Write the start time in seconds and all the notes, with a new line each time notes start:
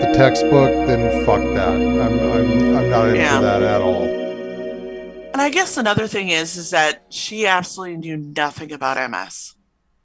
Already playing: D#4 A#4 C#5 F5 G5
0.10 B1 B3
0.80 F#4
1.04 D#5
4.16 F#1
5.54 G#5
5.84 F5
6.00 A#5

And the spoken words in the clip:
the textbook, then fuck that. I'm I'm I'm not into Yeah. that at all. And I guess another thing is is that she absolutely knew nothing about MS.